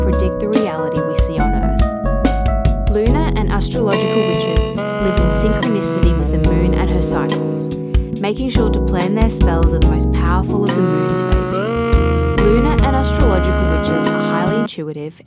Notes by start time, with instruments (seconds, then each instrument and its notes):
Already playing: analog synth bass C#2, tine electric piano F3 B3 D#4 B4 D#5
0.12 tine electric piano C#5, closed hi-hat, muted conga, high conga
0.35 analog synth bass F#1
0.53 tine electric piano D#5, snare, closed hi-hat
0.78 tine electric piano B4
0.95 tine electric piano C#5, closed hi-hat, muted conga, low conga
1.19 kick, closed hi-hat
1.38 analog synth bass F#1, tine electric piano G#3 A3 E4 F#5, closed hi-hat, high conga
1.61 analog synth bass G#1, tine electric piano E5
1.79 tine electric piano D#5, kick, closed hi-hat, muted conga, high conga
2.04 analog synth bass F#1, tine electric piano C#5, closed hi-hat, high conga
2.23 analog synth bass G#1, tine electric piano F#5, snare, closed hi-hat
2.46 tine electric piano E5, kick, high conga
2.65 analog synth bass G1, kick, closed hi-hat, muted conga, high conga, low conga
2.87 kick
3.06 analog synth bass F#1, tine electric piano C#3 F#3 B3 E4 G#4, kick, closed hi-hat
3.49 closed hi-hat, high conga
3.73 analog synth bass G#1, tine electric piano C#3 F#3 B3 E4 B4, cross-stick, closed hi-hat
3.91 tenor saxophone A3, cross-stick, closed hi-hat
4.33 closed hi-hat, low conga
4.56 kick, closed hi-hat
4.75 tenor saxophone G#3, closed hi-hat, high conga
4.99 analog synth bass G#1
5.17 analog synth bass G#1, tine electric piano C#3 F#3 B3 E4 B4, kick, closed hi-hat, muted conga, high conga
5.41 high conga
5.61 tenor saxophone E3, cross-stick, closed hi-hat
5.84 high conga
6.03 analog synth bass C2, kick, cross-stick, closed hi-hat, muted conga, high conga, low conga
6.19 tenor saxophone D3
6.26 tenor saxophone D#3, closed hi-hat
6.44 analog synth bass B1, tine electric piano D#3 G#3 C#4 F#4 B4, kick, closed hi-hat
6.82 tenor saxophone E3
6.87 tenor saxophone D#3, closed hi-hat, high conga
7.10 analog synth bass B1, tine electric piano D#3 G#3 C#4 F#4 B4, cross-stick
7.29 cross-stick, closed hi-hat
7.71 closed hi-hat, muted conga, low conga
7.94 kick, closed hi-hat
8.13 closed hi-hat, muted conga, high conga
8.37 analog synth bass B1
8.55 analog synth bass B1, tine electric piano D#3 G#3 C#4 F#4 B4, kick, closed hi-hat, muted conga, high conga
8.79 high conga
9.00 cross-stick, closed hi-hat
9.21 kick, high conga
9.41 analog synth bass C#2, tine electric piano D#3 G#3 C#4 F#4 B4, kick, closed hi-hat, muted conga, high conga, low conga
9.63 kick
9.82 analog synth bass C2, tine electric piano C3 F3 A#3 D#4 G#4, kick, closed hi-hat, muted conga
10.25 closed hi-hat, high conga
10.47 analog synth bass D#2, tine electric piano C3 A#3 D#4 F4 F#4, closed hi-hat
10.66 tenor saxophone F#3, cross-stick, closed hi-hat, muted conga
11.09 closed hi-hat, low conga
11.32 kick, closed hi-hat
11.51 tenor saxophone A#3, closed hi-hat, high conga
11.75 analog synth bass D#2
11.93 analog synth bass D#2, tine electric piano C3 F3 A#3 D#4 F4, kick, closed hi-hat, high conga
12.17 closed hi-hat, high conga
12.36 analog synth bass G#1, tine electric piano C3 F3 A#3 D#4 G#4, tenor saxophone A#3, cross-stick, closed hi-hat, muted conga
12.59 high conga
12.79 analog synth bass D2, tenor saxophone G#3, kick, cross-stick, closed hi-hat, muted conga, high conga, low conga
13.01 closed hi-hat
13.20 analog synth bass C#2, tine electric piano D#3 G#3 B3 C#4 F4, kick, closed hi-hat, muted conga
13.63 closed hi-hat, muted conga, high conga
13.86 analog synth bass F#2, tine electric piano D#3 G#3 B3 C#4 D#4, cross-stick, closed hi-hat
13.95 tine electric piano F4
14.04 cross-stick, closed hi-hat
14.46 closed hi-hat, muted conga, low conga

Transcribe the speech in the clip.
predict the reality we see on Earth. Lunar and astrological witches live in synchronicity with the moon and her cycles, making sure to plan their spells at the most powerful of the moon's phases. Lunar and astrological witches are highly intuitive,